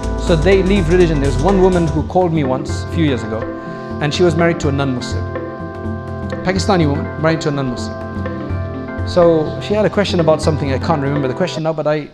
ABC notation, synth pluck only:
X:1
M:4/4
L:1/16
Q:"Swing 16ths" 1/4=124
K:Gmix
V:1 name="Synth pluck"
A, z2 G, E D E, z C A, A z E z E, z | A, z2 G, E D E, z C A, A z E z E, z | A, z2 G, E D E, z C A, A z E z E, z | A, z2 G, E D E, z C A, A z E z E, z |
A, z2 G, E D E, z C A, A z E z E, z | A, z2 G, E D E, z C A, A z E z E, z |]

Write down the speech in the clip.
So they leave religion. There was one woman who called me once, a few years ago, and she was married to a non Muslim. Pakistani woman, married to a non Muslim. So she had a question about something, I can't remember the question now, but I